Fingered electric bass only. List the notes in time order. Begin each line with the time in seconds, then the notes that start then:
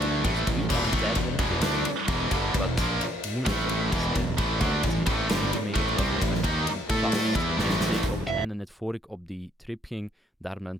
Already playing: D2
0.25 A1
0.47 A1
0.70 E1
0.92 A1
1.16 E1
1.38 E1
1.60 D2
1.85 muted fingered electric bass stroke
2.08 E1
2.31 G1
2.54 E1
2.77 A#1
3.46 A1
3.92 E1
4.15 E1
4.38 A1
4.61 D2
4.84 A1
5.06 A1
5.30 G1
5.53 muted fingered electric bass stroke
5.75 A1
5.99 C2
6.21 A1
6.44 D#2
6.89 A2
7.35 E2
7.58 A1
8.03 E1
8.27 E1